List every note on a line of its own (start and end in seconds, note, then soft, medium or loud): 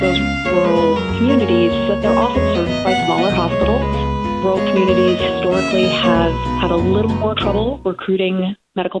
0.00 0.32 C#2 loud
0.00 0.44 C#4 medium
0.00 0.46 F5 loud
0.12 0.24 C#3 medium
0.12 0.24 G#3 medium
0.12 0.24 B3 medium
0.12 0.24 F4 medium
0.12 0.24 G#4 medium
0.44 0.71 D#2 medium
0.44 0.65 C#3 medium
0.44 0.63 G#3 medium
0.44 0.65 G#3 medium
0.44 0.65 B3 medium
0.44 0.65 F4 medium
0.44 0.66 G#4 medium
0.44 0.66 C#5 loud
0.64 0.96 G#3 medium
0.64 0.97 B4 loud
0.75 1.03 F2 medium
0.75 0.87 C#3 medium
0.75 1.07 G#3 medium
0.75 0.87 G#3 medium
0.75 1.08 B3 medium
0.75 0.88 B3 medium
0.75 1.08 C#4 medium
0.75 1.08 F4 medium
0.75 0.88 F4 medium
0.75 1.08 G#4 medium
0.75 0.88 G#4 medium
0.96 1.27 F#3 medium
0.96 1.28 A#4 medium
1.07 1.59 F#2 loud
1.07 1.28 F#3 medium
1.07 1.28 A#3 medium
1.07 1.29 C#4 medium
1.07 1.29 G#4 medium
1.28 1.39 A#3 medium
1.28 1.38 C#5 medium
1.38 1.50 F#3 medium
1.38 1.57 G#3 medium
1.38 1.51 A#3 medium
1.38 1.57 A#3 medium
1.38 1.99 A#3 medium
1.38 1.57 C#4 medium
1.38 1.51 C#4 medium
1.38 1.57 F#4 medium
1.38 1.57 G#4 medium
1.38 1.51 G#4 medium
1.38 1.99 C#5 medium
1.70 2.22 C#2 medium
1.70 1.91 F#3 medium
1.70 1.92 A#3 medium
1.70 1.92 C#4 medium
1.70 1.92 G#4 medium
2.02 2.14 F#3 medium
2.02 2.14 A#3 medium
2.02 2.23 A#3 medium
2.02 2.14 C#4 medium
2.02 2.14 G#4 medium
2.02 2.23 C#5 loud
2.22 2.33 G#3 medium
2.22 2.36 B4 medium
2.33 2.60 E2 medium
2.33 2.55 E3 medium
2.33 2.55 F#3 medium
2.33 2.55 G#3 medium
2.33 2.55 B3 medium
2.33 2.55 E4 medium
2.33 2.55 G#4 medium
2.33 2.55 C#5 loud
2.54 2.66 B3 medium
2.54 2.65 D#5 medium
2.65 2.93 G#1 medium
2.65 2.77 E3 medium
2.65 2.77 F#3 medium
2.65 2.77 B3 medium
2.65 2.85 B3 medium
2.65 2.78 E4 medium
2.65 2.78 G#4 medium
2.65 2.84 D#5 medium
2.86 3.16 B3 medium
2.86 3.19 F#5 loud
2.97 3.25 A#1 medium
2.97 3.18 E3 medium
2.97 3.19 F#3 medium
2.97 3.45 G#3 medium
2.97 3.45 B3 medium
2.97 3.19 B3 medium
2.97 3.45 E4 medium
2.97 3.19 E4 medium
2.97 3.45 F#4 medium
2.97 3.46 G#4 medium
2.97 3.19 G#4 medium
3.18 3.49 B3 medium
3.18 3.49 D#5 loud
3.29 3.56 B1 medium
3.29 3.40 E3 medium
3.29 3.41 F#3 medium
3.29 3.41 B3 medium
3.29 3.41 E4 medium
3.29 3.41 G#4 medium
3.49 3.79 G#3 medium
3.49 3.82 C#5 medium
3.60 4.12 C#2 medium
3.60 3.81 C#3 medium
3.60 3.79 G#3 medium
3.60 3.81 G#3 medium
3.60 3.79 B3 medium
3.60 3.82 B3 medium
3.60 3.79 C#4 medium
3.60 3.82 F4 medium
3.60 3.79 F4 medium
3.60 3.79 G#4 medium
3.60 3.82 G#4 medium
3.81 4.56 G#3 medium
3.81 4.55 B4 medium
3.92 4.04 C#3 medium
3.92 4.04 G#3 medium
3.92 4.04 B3 medium
3.92 4.04 F4 medium
3.92 4.04 G#4 medium
4.24 4.75 G#1 medium
4.24 4.45 C#3 medium
4.24 4.45 G#3 medium
4.24 4.45 B3 medium
4.24 4.45 F4 medium
4.24 4.45 G#4 medium
4.55 4.67 C#3 medium
4.55 4.67 G#3 medium
4.55 4.75 G#3 medium
4.55 4.68 B3 medium
4.55 4.68 F4 medium
4.55 4.68 G#4 medium
4.55 4.77 C#5 loud
4.76 4.88 G#3 medium
4.76 4.89 B4 medium
4.87 5.13 F#2 medium
4.87 5.08 C#3 medium
4.87 5.08 E3 medium
4.87 5.09 A#3 medium
4.87 5.08 A#3 medium
4.87 5.09 C#4 medium
4.87 5.09 F#4 medium
4.87 5.09 C#5 loud
5.07 5.20 B3 medium
5.07 5.20 D#5 medium
5.18 5.46 E2 medium
5.18 5.30 C#3 medium
5.18 5.30 E3 medium
5.18 5.67 F#3 medium
5.18 5.31 A#3 medium
5.18 5.67 A#3 medium
5.18 5.51 A#3 medium
5.18 5.31 C#4 medium
5.18 5.67 C#4 medium
5.18 5.67 E4 medium
5.18 5.31 F#4 medium
5.18 5.67 F#4 medium
5.18 5.50 C#5 medium
5.51 5.78 D#2 medium
5.51 5.72 C#3 medium
5.51 5.72 E3 medium
5.51 5.72 A#3 medium
5.51 5.71 C#4 medium
5.51 5.72 C#4 medium
5.51 5.72 F#4 medium
5.51 5.72 E5 loud
5.71 6.02 A#3 medium
5.71 6.02 D#5 loud
5.82 6.10 C#2 medium
5.82 5.94 C#3 medium
5.82 5.94 E3 medium
5.82 5.94 A#3 medium
5.82 5.94 C#4 medium
5.82 5.95 F#4 medium
6.02 6.13 F#3 medium
6.02 6.15 A#3 medium
6.02 6.13 B3 medium
6.02 6.13 C#4 medium
6.02 6.13 D#4 medium
6.02 6.14 F#4 medium
6.02 6.16 C#5 medium
6.14 6.65 B1 loud
6.14 6.35 B2 soft
6.14 6.35 C#3 medium
6.14 6.35 F#3 medium
6.14 7.10 F#3 medium
6.14 6.35 B3 medium
6.14 6.36 D#4 medium
6.14 7.09 B4 medium
6.14 6.36 B4 medium
6.45 6.57 B2 medium
6.45 6.57 C#3 medium
6.45 6.57 F#3 medium
6.45 6.57 B3 medium
6.45 6.57 D#4 medium
6.45 6.57 B4 medium
6.65 7.07 F#3 medium
6.65 7.07 B3 medium
6.65 7.07 C#4 medium
6.65 7.07 D#4 medium
6.65 7.07 F#4 medium
6.77 7.28 F#1 medium
6.77 6.98 B2 medium
6.77 6.98 C#3 medium
6.77 6.98 F#3 medium
6.77 6.99 B3 medium
6.77 6.99 D#4 medium
6.77 6.99 B4 medium
7.08 7.20 B2 medium
7.08 7.20 C#3 medium
7.08 7.20 F#3 medium
7.08 7.20 B3 medium
7.08 7.21 D#4 medium
7.08 7.21 B4 medium
7.40 7.59 B1 loud
7.40 7.56 B2 medium
7.40 7.56 C#3 medium
7.40 7.58 F#3 medium
7.40 7.57 F#3 medium
7.40 7.59 B3 medium
7.40 7.57 B3 medium
7.40 7.59 C#4 medium
7.40 7.59 D#4 medium
7.40 7.57 D#4 medium
7.40 7.59 F#4 medium
7.40 7.57 B4 medium